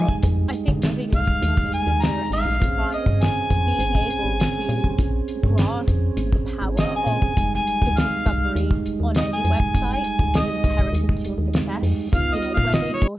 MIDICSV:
0, 0, Header, 1, 5, 480
1, 0, Start_track
1, 0, Key_signature, -4, "minor"
1, 0, Tempo, 594648
1, 187, Time_signature, 4, 2, 24, 8
1, 10558, End_track
2, 0, Start_track
2, 0, Title_t, "Harmonica"
2, 0, Program_c, 0, 22
2, 0, Note_on_c, 0, 80, 99
2, 167, Note_off_c, 0, 80, 0
2, 936, Note_on_c, 0, 77, 86
2, 1388, Note_off_c, 0, 77, 0
2, 1405, Note_on_c, 0, 80, 84
2, 1632, Note_on_c, 0, 82, 93
2, 1645, Note_off_c, 0, 80, 0
2, 1863, Note_off_c, 0, 82, 0
2, 1884, Note_on_c, 0, 77, 84
2, 2342, Note_off_c, 0, 77, 0
2, 2370, Note_on_c, 0, 75, 79
2, 2607, Note_on_c, 0, 80, 99
2, 2619, Note_off_c, 0, 75, 0
2, 4005, Note_off_c, 0, 80, 0
2, 5485, Note_on_c, 0, 75, 88
2, 5589, Note_off_c, 0, 75, 0
2, 5619, Note_on_c, 0, 80, 72
2, 6070, Note_off_c, 0, 80, 0
2, 6097, Note_on_c, 0, 80, 85
2, 6442, Note_on_c, 0, 77, 87
2, 6455, Note_off_c, 0, 80, 0
2, 6901, Note_off_c, 0, 77, 0
2, 7406, Note_on_c, 0, 75, 89
2, 7509, Note_off_c, 0, 75, 0
2, 7533, Note_on_c, 0, 80, 81
2, 7986, Note_off_c, 0, 80, 0
2, 8016, Note_on_c, 0, 80, 89
2, 8377, Note_on_c, 0, 75, 103
2, 8389, Note_off_c, 0, 80, 0
2, 8828, Note_off_c, 0, 75, 0
2, 9805, Note_on_c, 0, 77, 85
2, 9961, Note_on_c, 0, 75, 78
2, 9973, Note_off_c, 0, 77, 0
2, 10109, Note_off_c, 0, 75, 0
2, 10125, Note_on_c, 0, 77, 91
2, 10272, Note_off_c, 0, 77, 0
2, 10281, Note_on_c, 0, 75, 87
2, 10430, Note_off_c, 0, 75, 0
2, 10444, Note_on_c, 0, 73, 88
2, 10558, Note_off_c, 0, 73, 0
2, 10558, End_track
3, 0, Start_track
3, 0, Title_t, "Tonewheel organ"
3, 0, Program_c, 1, 16
3, 0, Note_on_c, 1, 55, 66
3, 0, Note_on_c, 1, 56, 63
3, 0, Note_on_c, 1, 63, 55
3, 2069, Note_off_c, 1, 56, 0
3, 2079, Note_off_c, 1, 63, 0
3, 2085, Note_off_c, 1, 55, 0
3, 2099, Note_on_c, 1, 60, 57
3, 2111, Note_on_c, 1, 61, 54
3, 2127, Note_on_c, 1, 68, 63
3, 5911, Note_off_c, 1, 60, 0
3, 5918, Note_off_c, 1, 61, 0
3, 5925, Note_off_c, 1, 68, 0
3, 5939, Note_on_c, 1, 56, 61
3, 5953, Note_on_c, 1, 63, 54
3, 5966, Note_on_c, 1, 55, 71
3, 9750, Note_off_c, 1, 56, 0
3, 9757, Note_off_c, 1, 63, 0
3, 9764, Note_off_c, 1, 55, 0
3, 9782, Note_on_c, 1, 59, 60
3, 9793, Note_on_c, 1, 63, 55
3, 9804, Note_on_c, 1, 65, 64
3, 10558, Note_off_c, 1, 59, 0
3, 10558, Note_off_c, 1, 63, 0
3, 10558, Note_off_c, 1, 65, 0
3, 10558, End_track
4, 0, Start_track
4, 0, Title_t, "FM bass"
4, 0, Program_c, 2, 39
4, 189, Note_on_c, 2, 41, 98
4, 372, Note_off_c, 2, 41, 0
4, 550, Note_on_c, 2, 50, 86
4, 733, Note_off_c, 2, 50, 0
4, 911, Note_on_c, 2, 36, 93
4, 1093, Note_off_c, 2, 36, 0
4, 1147, Note_on_c, 2, 39, 102
4, 1331, Note_off_c, 2, 39, 0
4, 1384, Note_on_c, 2, 41, 36
4, 1445, Note_off_c, 2, 41, 0
4, 1507, Note_on_c, 2, 39, 90
4, 1691, Note_off_c, 2, 39, 0
4, 1861, Note_on_c, 2, 32, 79
4, 1972, Note_off_c, 2, 32, 0
4, 1980, Note_on_c, 2, 34, 85
4, 2091, Note_off_c, 2, 34, 0
4, 2114, Note_on_c, 2, 34, 97
4, 2296, Note_off_c, 2, 34, 0
4, 2472, Note_on_c, 2, 43, 88
4, 2655, Note_off_c, 2, 43, 0
4, 2826, Note_on_c, 2, 41, 85
4, 3011, Note_off_c, 2, 41, 0
4, 3058, Note_on_c, 2, 32, 106
4, 3246, Note_off_c, 2, 32, 0
4, 3303, Note_on_c, 2, 34, 36
4, 3364, Note_off_c, 2, 34, 0
4, 3421, Note_on_c, 2, 32, 82
4, 3608, Note_off_c, 2, 32, 0
4, 3783, Note_on_c, 2, 46, 89
4, 3877, Note_off_c, 2, 46, 0
4, 4025, Note_on_c, 2, 34, 92
4, 4210, Note_off_c, 2, 34, 0
4, 4386, Note_on_c, 2, 43, 92
4, 4571, Note_off_c, 2, 43, 0
4, 4743, Note_on_c, 2, 41, 86
4, 4929, Note_off_c, 2, 41, 0
4, 4980, Note_on_c, 2, 32, 103
4, 5167, Note_off_c, 2, 32, 0
4, 5219, Note_on_c, 2, 34, 35
4, 5281, Note_off_c, 2, 34, 0
4, 5340, Note_on_c, 2, 32, 87
4, 5527, Note_off_c, 2, 32, 0
4, 5702, Note_on_c, 2, 46, 93
4, 5797, Note_off_c, 2, 46, 0
4, 5951, Note_on_c, 2, 29, 92
4, 6134, Note_off_c, 2, 29, 0
4, 6309, Note_on_c, 2, 38, 89
4, 6492, Note_off_c, 2, 38, 0
4, 6668, Note_on_c, 2, 36, 93
4, 6852, Note_off_c, 2, 36, 0
4, 6905, Note_on_c, 2, 39, 101
4, 7090, Note_off_c, 2, 39, 0
4, 7145, Note_on_c, 2, 29, 36
4, 7206, Note_off_c, 2, 29, 0
4, 7264, Note_on_c, 2, 39, 86
4, 7450, Note_off_c, 2, 39, 0
4, 7623, Note_on_c, 2, 41, 99
4, 7717, Note_off_c, 2, 41, 0
4, 7865, Note_on_c, 2, 29, 92
4, 8050, Note_off_c, 2, 29, 0
4, 8227, Note_on_c, 2, 38, 86
4, 8411, Note_off_c, 2, 38, 0
4, 8588, Note_on_c, 2, 36, 82
4, 8772, Note_off_c, 2, 36, 0
4, 8818, Note_on_c, 2, 39, 99
4, 9006, Note_off_c, 2, 39, 0
4, 9064, Note_on_c, 2, 29, 38
4, 9125, Note_off_c, 2, 29, 0
4, 9185, Note_on_c, 2, 39, 88
4, 9370, Note_off_c, 2, 39, 0
4, 9546, Note_on_c, 2, 41, 91
4, 9639, Note_off_c, 2, 41, 0
4, 9790, Note_on_c, 2, 37, 88
4, 9973, Note_off_c, 2, 37, 0
4, 10146, Note_on_c, 2, 46, 88
4, 10331, Note_off_c, 2, 46, 0
4, 10509, Note_on_c, 2, 32, 86
4, 10558, Note_off_c, 2, 32, 0
4, 10558, End_track
5, 0, Start_track
5, 0, Title_t, "Drums"
5, 68, Note_on_c, 9, 36, 68
5, 149, Note_off_c, 9, 36, 0
5, 182, Note_on_c, 9, 42, 80
5, 189, Note_on_c, 9, 36, 100
5, 263, Note_off_c, 9, 42, 0
5, 269, Note_off_c, 9, 36, 0
5, 427, Note_on_c, 9, 42, 61
5, 508, Note_off_c, 9, 42, 0
5, 549, Note_on_c, 9, 36, 79
5, 630, Note_off_c, 9, 36, 0
5, 662, Note_on_c, 9, 42, 74
5, 673, Note_on_c, 9, 38, 100
5, 743, Note_off_c, 9, 42, 0
5, 754, Note_off_c, 9, 38, 0
5, 909, Note_on_c, 9, 36, 77
5, 909, Note_on_c, 9, 42, 57
5, 989, Note_off_c, 9, 36, 0
5, 989, Note_off_c, 9, 42, 0
5, 1029, Note_on_c, 9, 36, 79
5, 1110, Note_off_c, 9, 36, 0
5, 1150, Note_on_c, 9, 42, 80
5, 1231, Note_off_c, 9, 42, 0
5, 1270, Note_on_c, 9, 36, 74
5, 1351, Note_off_c, 9, 36, 0
5, 1391, Note_on_c, 9, 42, 57
5, 1472, Note_off_c, 9, 42, 0
5, 1632, Note_on_c, 9, 42, 70
5, 1643, Note_on_c, 9, 38, 96
5, 1712, Note_off_c, 9, 42, 0
5, 1724, Note_off_c, 9, 38, 0
5, 1874, Note_on_c, 9, 46, 74
5, 1954, Note_off_c, 9, 46, 0
5, 2112, Note_on_c, 9, 36, 102
5, 2117, Note_on_c, 9, 42, 68
5, 2193, Note_off_c, 9, 36, 0
5, 2198, Note_off_c, 9, 42, 0
5, 2359, Note_on_c, 9, 42, 58
5, 2439, Note_off_c, 9, 42, 0
5, 2472, Note_on_c, 9, 36, 80
5, 2553, Note_off_c, 9, 36, 0
5, 2593, Note_on_c, 9, 42, 81
5, 2605, Note_on_c, 9, 38, 96
5, 2674, Note_off_c, 9, 42, 0
5, 2685, Note_off_c, 9, 38, 0
5, 2829, Note_on_c, 9, 36, 79
5, 2833, Note_on_c, 9, 42, 60
5, 2909, Note_off_c, 9, 36, 0
5, 2913, Note_off_c, 9, 42, 0
5, 3065, Note_on_c, 9, 42, 85
5, 3146, Note_off_c, 9, 42, 0
5, 3188, Note_on_c, 9, 36, 72
5, 3268, Note_off_c, 9, 36, 0
5, 3310, Note_on_c, 9, 42, 64
5, 3391, Note_off_c, 9, 42, 0
5, 3551, Note_on_c, 9, 42, 77
5, 3562, Note_on_c, 9, 38, 97
5, 3632, Note_off_c, 9, 42, 0
5, 3643, Note_off_c, 9, 38, 0
5, 3788, Note_on_c, 9, 42, 62
5, 3869, Note_off_c, 9, 42, 0
5, 3907, Note_on_c, 9, 36, 64
5, 3988, Note_off_c, 9, 36, 0
5, 4023, Note_on_c, 9, 42, 77
5, 4025, Note_on_c, 9, 36, 101
5, 4104, Note_off_c, 9, 42, 0
5, 4106, Note_off_c, 9, 36, 0
5, 4262, Note_on_c, 9, 42, 62
5, 4343, Note_off_c, 9, 42, 0
5, 4387, Note_on_c, 9, 36, 82
5, 4467, Note_off_c, 9, 36, 0
5, 4502, Note_on_c, 9, 42, 87
5, 4514, Note_on_c, 9, 38, 97
5, 4583, Note_off_c, 9, 42, 0
5, 4594, Note_off_c, 9, 38, 0
5, 4743, Note_on_c, 9, 42, 61
5, 4744, Note_on_c, 9, 36, 81
5, 4824, Note_off_c, 9, 42, 0
5, 4825, Note_off_c, 9, 36, 0
5, 4981, Note_on_c, 9, 42, 79
5, 5062, Note_off_c, 9, 42, 0
5, 5106, Note_on_c, 9, 36, 76
5, 5186, Note_off_c, 9, 36, 0
5, 5228, Note_on_c, 9, 42, 62
5, 5309, Note_off_c, 9, 42, 0
5, 5467, Note_on_c, 9, 42, 70
5, 5478, Note_on_c, 9, 38, 98
5, 5548, Note_off_c, 9, 42, 0
5, 5559, Note_off_c, 9, 38, 0
5, 5705, Note_on_c, 9, 42, 57
5, 5786, Note_off_c, 9, 42, 0
5, 5828, Note_on_c, 9, 36, 72
5, 5909, Note_off_c, 9, 36, 0
5, 5949, Note_on_c, 9, 36, 97
5, 5953, Note_on_c, 9, 42, 69
5, 6030, Note_off_c, 9, 36, 0
5, 6033, Note_off_c, 9, 42, 0
5, 6087, Note_on_c, 9, 38, 30
5, 6167, Note_off_c, 9, 38, 0
5, 6192, Note_on_c, 9, 42, 59
5, 6273, Note_off_c, 9, 42, 0
5, 6310, Note_on_c, 9, 36, 79
5, 6326, Note_on_c, 9, 38, 31
5, 6391, Note_off_c, 9, 36, 0
5, 6407, Note_off_c, 9, 38, 0
5, 6433, Note_on_c, 9, 42, 70
5, 6445, Note_on_c, 9, 38, 108
5, 6514, Note_off_c, 9, 42, 0
5, 6525, Note_off_c, 9, 38, 0
5, 6670, Note_on_c, 9, 36, 82
5, 6674, Note_on_c, 9, 42, 58
5, 6751, Note_off_c, 9, 36, 0
5, 6755, Note_off_c, 9, 42, 0
5, 6912, Note_on_c, 9, 42, 80
5, 6993, Note_off_c, 9, 42, 0
5, 7028, Note_on_c, 9, 36, 75
5, 7109, Note_off_c, 9, 36, 0
5, 7149, Note_on_c, 9, 42, 59
5, 7230, Note_off_c, 9, 42, 0
5, 7384, Note_on_c, 9, 42, 78
5, 7395, Note_on_c, 9, 38, 97
5, 7464, Note_off_c, 9, 42, 0
5, 7476, Note_off_c, 9, 38, 0
5, 7624, Note_on_c, 9, 42, 59
5, 7705, Note_off_c, 9, 42, 0
5, 7748, Note_on_c, 9, 36, 67
5, 7828, Note_off_c, 9, 36, 0
5, 7867, Note_on_c, 9, 36, 98
5, 7867, Note_on_c, 9, 42, 80
5, 7947, Note_off_c, 9, 36, 0
5, 7948, Note_off_c, 9, 42, 0
5, 8105, Note_on_c, 9, 42, 65
5, 8186, Note_off_c, 9, 42, 0
5, 8227, Note_on_c, 9, 36, 83
5, 8308, Note_off_c, 9, 36, 0
5, 8346, Note_on_c, 9, 42, 88
5, 8358, Note_on_c, 9, 38, 101
5, 8427, Note_off_c, 9, 42, 0
5, 8438, Note_off_c, 9, 38, 0
5, 8589, Note_on_c, 9, 36, 78
5, 8590, Note_on_c, 9, 42, 58
5, 8669, Note_off_c, 9, 36, 0
5, 8671, Note_off_c, 9, 42, 0
5, 8710, Note_on_c, 9, 36, 76
5, 8791, Note_off_c, 9, 36, 0
5, 8833, Note_on_c, 9, 42, 81
5, 8914, Note_off_c, 9, 42, 0
5, 8952, Note_on_c, 9, 36, 75
5, 9033, Note_off_c, 9, 36, 0
5, 9076, Note_on_c, 9, 42, 62
5, 9157, Note_off_c, 9, 42, 0
5, 9311, Note_on_c, 9, 42, 74
5, 9322, Note_on_c, 9, 38, 97
5, 9392, Note_off_c, 9, 42, 0
5, 9403, Note_off_c, 9, 38, 0
5, 9551, Note_on_c, 9, 46, 74
5, 9632, Note_off_c, 9, 46, 0
5, 9790, Note_on_c, 9, 36, 95
5, 9790, Note_on_c, 9, 42, 70
5, 9871, Note_off_c, 9, 36, 0
5, 9871, Note_off_c, 9, 42, 0
5, 10028, Note_on_c, 9, 42, 60
5, 10109, Note_off_c, 9, 42, 0
5, 10149, Note_on_c, 9, 36, 80
5, 10230, Note_off_c, 9, 36, 0
5, 10270, Note_on_c, 9, 42, 72
5, 10281, Note_on_c, 9, 38, 105
5, 10351, Note_off_c, 9, 42, 0
5, 10362, Note_off_c, 9, 38, 0
5, 10507, Note_on_c, 9, 42, 60
5, 10509, Note_on_c, 9, 36, 83
5, 10558, Note_off_c, 9, 36, 0
5, 10558, Note_off_c, 9, 42, 0
5, 10558, End_track
0, 0, End_of_file